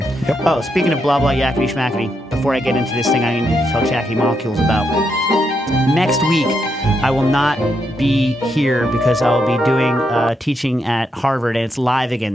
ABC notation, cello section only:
X:1
M:3/4
L:1/8
Q:1/4=158
K:Cm
V:1 name="Cello section" clef=bass
C,2 z4 | =B,,2 z4 | C,2 z4 | E,2 z4 |
[K:Eb] E,2 z4 | C,2 z4 | A,,2 z2 =A,,2 | B,,2 z2 B,,2 |
z6 |]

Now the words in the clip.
much. Yep. Oh, speaking of blah blah yakety schmackety, before I get into this thing, I need to tell Jackie Molecules about next week. I will not be here because I will be doing uh, teaching at Harvard, and it's live again